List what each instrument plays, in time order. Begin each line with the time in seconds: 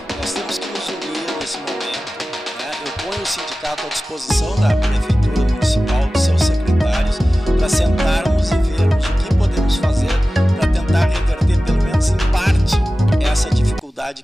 Already playing: supersaw synth E3
0.09 supersaw synth F#2 A#3, synth pluck F#3, synth stab C#4 E4 F#4 A#4, kick, snare, closed hi-hat
0.23 synth pluck C#4, snare, closed hi-hat
0.36 synth pluck F#5, snare, closed hi-hat
0.49 synth stab C#4 E4 F#4 A#4, kick, snare, closed hi-hat
0.62 synth pluck C#4, snare, closed hi-hat
0.75 synth pluck F#5, snare, closed hi-hat
0.88 synth pluck F#3, synth stab C#4 E4 F#4 A#4, kick, snare, closed hi-hat
1.01 synth pluck C#4, snare, closed hi-hat
1.15 snare, closed hi-hat
1.27 synth pluck F#3, synth stab C#4 E4 F#4 A#4, snare, closed hi-hat
1.41 synth pluck C#4, kick, snare, closed hi-hat
1.54 synth pluck F#5, snare, closed hi-hat
1.67 synth pluck F#3, synth stab C#4 E4 F#4 A#4, snare, closed hi-hat
1.80 synth pluck C#4, snare, closed hi-hat
1.94 snare, closed hi-hat
2.07 synth pluck F#3, snare, closed hi-hat
2.20 synth stab F#2 A#3 D#4 F#4 A#4, supersaw synth D#3, synth pluck D#4, kick, snare, closed hi-hat
2.33 synth pluck A#5, snare, closed hi-hat
2.46 synth pluck F#3, snare, closed hi-hat
2.59 synth stab F#2 A#3 D#4 F#4 A#4, kick, snare, closed hi-hat
2.73 synth pluck A#5, snare, closed hi-hat
2.86 snare, closed hi-hat
2.99 synth stab F#2 A#3 D#4 F#4 A#4, synth pluck D#4, kick, snare, closed hi-hat
3.12 synth pluck A#5, snare, closed hi-hat
3.25 synth pluck F#3, snare, closed hi-hat
3.38 synth stab F#2 A#3 D#4 F#4 A#4, synth pluck D#4, snare, closed hi-hat
3.51 synth pluck A#5, kick, snare, closed hi-hat
3.65 synth pluck F#3, snare, closed hi-hat
3.77 synth stab F#2 A#3 D#4 F#4 G#4, synth pluck D#4, snare, closed hi-hat
3.91 snare, closed hi-hat
4.04 synth pluck F#3, open hi-hat
4.17 synth pluck D#4, closed hi-hat
4.30 sub bass G#1, synth stab F#3 G#3 B3 D#4 F#4, supersaw synth F#4 B4, synth pluck G#4 G#5, kick, closed hi-hat, crash
4.44 closed hi-hat
4.56 sub bass G#2, synth stab F#3 G#3 B3 D#4 G#4, closed hi-hat
4.70 synth pluck D#4 D#5, kick, closed hi-hat
4.83 sub bass G#1, clap, closed hi-hat
4.96 closed hi-hat
5.09 sub bass G#2, synth stab F#3 G#3 B3 D#4 G#4, kick, closed hi-hat
5.23 closed hi-hat
5.35 sub bass G#1, synth stab F#3 G#3 B3 D#4 F#4, closed hi-hat
5.49 closed hi-hat
5.62 sub bass G#2, synth pluck D#4 D#5, kick, closed hi-hat
5.75 sub bass G#2, synth stab F#3 G#3 B3 D#4 F#4, closed hi-hat
5.88 sub bass G#1, clap, closed hi-hat
6.01 closed hi-hat
6.14 sub bass E2, supersaw synth E3 F#4, synth stab F#3 G#3 B3 E4 F#4, synth pluck C#4 C#5, closed hi-hat
6.28 closed hi-hat
6.41 synth pluck D#4 D#5, kick, closed hi-hat
6.54 closed hi-hat
6.67 sub bass E2, synth stab F#3 G#3 B3 E4 F#4, closed hi-hat
6.80 synth pluck D#4 D#5, kick, closed hi-hat
6.94 sub bass E1, clap, closed hi-hat
7.07 closed hi-hat
7.20 sub bass E2, synth stab F#3 G#3 B3 E4 F#4, kick, closed hi-hat
7.33 closed hi-hat
7.46 sub bass E1, synth stab F#3 G#3 B3 E4 F#4, closed hi-hat
7.59 closed hi-hat
7.73 sub bass E2, synth pluck D#4 D#5, kick, closed hi-hat
7.85 sub bass E2, synth stab F#3 G#3 B3 E4 F#4, closed hi-hat
7.99 sub bass E1, synth pluck C#4 C#5, clap, closed hi-hat
8.12 closed hi-hat
8.25 sub bass E2, synth stab F#3 G#3 B3 E4 F#4, synth pluck D#4 D#5, kick, closed hi-hat
8.38 closed hi-hat
8.51 sub bass F#1, synth stab F#3 A#3 C#4 E4 F#4, supersaw synth F#3 A#4, synth pluck E4 E5, kick, closed hi-hat
8.65 closed hi-hat
8.77 sub bass F#2, synth stab F#3 A#3 C#4 E4 G#4, closed hi-hat
8.91 synth pluck D#4 D#5, kick, closed hi-hat
9.04 sub bass F#1, clap, closed hi-hat
9.17 closed hi-hat
9.30 sub bass F#2, synth stab F#3 A#3 C#4 E4 F#4, kick, closed hi-hat
9.44 closed hi-hat
9.56 sub bass F#1, synth stab F#3 A#3 C#4 E4 G#4, closed hi-hat
9.70 closed hi-hat
9.83 sub bass F#2, synth pluck D#4 D#5, kick, closed hi-hat
9.96 sub bass F#2, synth stab F#3 A#3 C#4 E4 F#4, closed hi-hat
10.09 sub bass F#1, clap, closed hi-hat
10.23 closed hi-hat
10.36 sub bass F#2, synth stab F#3 A#3 C#4 E4 G#4, synth pluck C#4 C#5, closed hi-hat
10.49 closed hi-hat
10.62 sub bass F#1, synth stab D#3 F#3 A#3 D#4 F#4, synth pluck D#4 D#5, kick, closed hi-hat
10.75 closed hi-hat
10.88 sub bass F#2, synth stab D#3 F#3 A#3 D#4 F#4, closed hi-hat
11.02 synth pluck D#4 D#5, kick, closed hi-hat
11.15 sub bass F#1, clap, closed hi-hat
11.28 closed hi-hat
11.41 sub bass F#2, synth stab D#3 F#3 A#3 D#4 F#4, kick, closed hi-hat
11.54 closed hi-hat
11.67 sub bass F#1, synth stab D#3 F#3 A#3 D#4 G#4, closed hi-hat
11.80 closed hi-hat
11.94 sub bass F#2, synth pluck D#4 D#5, kick, closed hi-hat
12.06 sub bass F#2, synth stab D#3 F#3 A#3 D#4 G#4, closed hi-hat
12.20 sub bass F#1, clap, closed hi-hat
12.33 closed hi-hat
12.46 sub bass F#2, synth stab D#3 F#3 A#3 D#4 G#4, kick, open hi-hat
12.60 closed hi-hat
12.73 sub bass G#1, synth stab F#3 G#3 B3 D#4 F#4, supersaw synth G#3 F#4, synth pluck G#4 G#5, kick, closed hi-hat
12.86 closed hi-hat
12.99 sub bass G#2, synth stab F#3 G#3 B3 D#4 G#4, closed hi-hat
13.12 synth pluck D#4 D#5, kick, closed hi-hat
13.25 sub bass G#1, clap, closed hi-hat
13.38 closed hi-hat
13.51 sub bass G#2, synth stab F#3 G#3 B3 D#4 F#4, kick, closed hi-hat
13.65 closed hi-hat